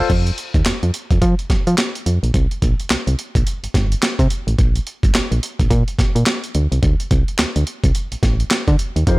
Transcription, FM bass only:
0, 0, Header, 1, 2, 480
1, 0, Start_track
1, 0, Tempo, 560748
1, 83, Time_signature, 4, 2, 24, 8
1, 7866, End_track
2, 0, Start_track
2, 0, Title_t, "FM bass"
2, 0, Program_c, 0, 39
2, 83, Note_on_c, 0, 41, 105
2, 267, Note_off_c, 0, 41, 0
2, 465, Note_on_c, 0, 39, 91
2, 539, Note_off_c, 0, 39, 0
2, 564, Note_on_c, 0, 41, 47
2, 622, Note_off_c, 0, 41, 0
2, 710, Note_on_c, 0, 41, 89
2, 782, Note_off_c, 0, 41, 0
2, 948, Note_on_c, 0, 41, 77
2, 1020, Note_off_c, 0, 41, 0
2, 1042, Note_on_c, 0, 53, 109
2, 1153, Note_off_c, 0, 53, 0
2, 1281, Note_on_c, 0, 53, 50
2, 1340, Note_off_c, 0, 53, 0
2, 1430, Note_on_c, 0, 53, 97
2, 1502, Note_off_c, 0, 53, 0
2, 1766, Note_on_c, 0, 41, 80
2, 1876, Note_off_c, 0, 41, 0
2, 1909, Note_on_c, 0, 34, 83
2, 1981, Note_off_c, 0, 34, 0
2, 2003, Note_on_c, 0, 36, 106
2, 2114, Note_off_c, 0, 36, 0
2, 2244, Note_on_c, 0, 34, 98
2, 2355, Note_off_c, 0, 34, 0
2, 2485, Note_on_c, 0, 36, 50
2, 2542, Note_off_c, 0, 36, 0
2, 2630, Note_on_c, 0, 36, 96
2, 2702, Note_off_c, 0, 36, 0
2, 2869, Note_on_c, 0, 34, 83
2, 2941, Note_off_c, 0, 34, 0
2, 3112, Note_on_c, 0, 31, 46
2, 3149, Note_off_c, 0, 31, 0
2, 3205, Note_on_c, 0, 31, 103
2, 3388, Note_off_c, 0, 31, 0
2, 3587, Note_on_c, 0, 48, 105
2, 3660, Note_off_c, 0, 48, 0
2, 3827, Note_on_c, 0, 33, 88
2, 3900, Note_off_c, 0, 33, 0
2, 3926, Note_on_c, 0, 34, 90
2, 4109, Note_off_c, 0, 34, 0
2, 4307, Note_on_c, 0, 31, 85
2, 4380, Note_off_c, 0, 31, 0
2, 4407, Note_on_c, 0, 34, 48
2, 4464, Note_off_c, 0, 34, 0
2, 4550, Note_on_c, 0, 34, 93
2, 4622, Note_off_c, 0, 34, 0
2, 4788, Note_on_c, 0, 34, 79
2, 4861, Note_off_c, 0, 34, 0
2, 4883, Note_on_c, 0, 46, 115
2, 4994, Note_off_c, 0, 46, 0
2, 5124, Note_on_c, 0, 46, 50
2, 5182, Note_off_c, 0, 46, 0
2, 5268, Note_on_c, 0, 46, 94
2, 5341, Note_off_c, 0, 46, 0
2, 5606, Note_on_c, 0, 38, 95
2, 5716, Note_off_c, 0, 38, 0
2, 5750, Note_on_c, 0, 36, 85
2, 5822, Note_off_c, 0, 36, 0
2, 5843, Note_on_c, 0, 38, 97
2, 5954, Note_off_c, 0, 38, 0
2, 6086, Note_on_c, 0, 36, 99
2, 6196, Note_off_c, 0, 36, 0
2, 6327, Note_on_c, 0, 38, 45
2, 6384, Note_off_c, 0, 38, 0
2, 6471, Note_on_c, 0, 38, 97
2, 6543, Note_off_c, 0, 38, 0
2, 6708, Note_on_c, 0, 36, 87
2, 6781, Note_off_c, 0, 36, 0
2, 6950, Note_on_c, 0, 33, 50
2, 6987, Note_off_c, 0, 33, 0
2, 7042, Note_on_c, 0, 33, 109
2, 7226, Note_off_c, 0, 33, 0
2, 7426, Note_on_c, 0, 50, 94
2, 7500, Note_off_c, 0, 50, 0
2, 7670, Note_on_c, 0, 39, 89
2, 7742, Note_off_c, 0, 39, 0
2, 7763, Note_on_c, 0, 41, 112
2, 7866, Note_off_c, 0, 41, 0
2, 7866, End_track
0, 0, End_of_file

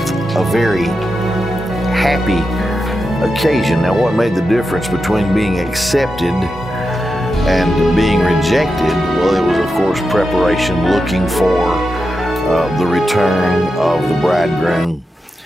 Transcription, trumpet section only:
0, 0, Header, 1, 2, 480
1, 0, Start_track
1, 0, Key_signature, 4, "major"
1, 0, Tempo, 867052
1, 939, Time_signature, 6, 3, 24, 8
1, 940, Tempo, 896861
1, 1900, Tempo, 975610
1, 2860, Tempo, 949367
1, 3820, Tempo, 860832
1, 5260, Tempo, 914634
1, 6220, Tempo, 827586
1, 8014, End_track
2, 0, Start_track
2, 0, Title_t, "Trumpet section"
2, 0, Program_c, 0, 61
2, 3102, Note_on_c, 0, 66, 83
2, 3565, Note_off_c, 0, 66, 0
2, 3586, Note_on_c, 0, 66, 78
2, 3815, Note_off_c, 0, 66, 0
2, 3821, Note_on_c, 0, 64, 101
2, 4540, Note_off_c, 0, 64, 0
2, 4540, Note_on_c, 0, 63, 100
2, 5019, Note_off_c, 0, 63, 0
2, 5024, Note_on_c, 0, 61, 80
2, 5261, Note_on_c, 0, 59, 84
2, 5262, Note_off_c, 0, 61, 0
2, 5734, Note_off_c, 0, 59, 0
2, 5749, Note_on_c, 0, 57, 80
2, 5988, Note_on_c, 0, 66, 91
2, 5991, Note_off_c, 0, 57, 0
2, 6345, Note_off_c, 0, 66, 0
2, 6349, Note_on_c, 0, 64, 79
2, 6469, Note_on_c, 0, 66, 83
2, 6471, Note_off_c, 0, 64, 0
2, 6712, Note_off_c, 0, 66, 0
2, 6713, Note_on_c, 0, 63, 92
2, 7327, Note_off_c, 0, 63, 0
2, 7425, Note_on_c, 0, 63, 94
2, 7889, Note_off_c, 0, 63, 0
2, 7900, Note_on_c, 0, 61, 79
2, 8014, Note_off_c, 0, 61, 0
2, 8014, End_track
0, 0, End_of_file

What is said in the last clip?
a very happy occasion. Now, what made the difference between being accepted and being rejected? Well, it was, of course, preparation, looking for uh, the return of the bridegroom,